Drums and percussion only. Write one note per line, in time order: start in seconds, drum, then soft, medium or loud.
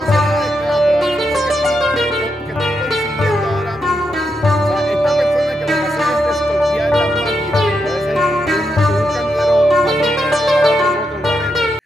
0.08 tabla tin loud
0.08 tabla ge medium
0.69 tabla na medium
1.31 tabla tin medium
1.63 tabla na soft
1.94 tabla te medium
2.10 tabla te medium
2.26 tabla ke medium
2.41 tabla te soft
2.56 tabla na medium
2.56 tabla ge medium
2.88 tabla te medium
3.19 tabla na medium
3.19 tabla ge medium
3.50 tabla ge soft
3.81 tabla te medium
3.97 tabla te medium
4.13 tabla ke medium
4.29 tabla te medium
4.43 tabla tin loud
4.43 tabla ge medium
5.04 tabla na medium
5.67 tabla tin medium
5.98 tabla na soft
6.29 tabla na medium
6.60 tabla na medium
6.92 tabla na medium
6.92 tabla ge medium
7.53 tabla na medium
7.53 tabla ge medium
7.84 tabla te medium
8.15 tabla te medium
8.31 tabla te medium
8.47 tabla ke medium
8.61 tabla te medium
8.77 tabla tin loud
8.77 tabla ge medium
9.38 tabla na medium
10.00 tabla tin medium
10.32 tabla na medium
10.62 tabla na medium
11.24 tabla na medium
11.24 tabla ge medium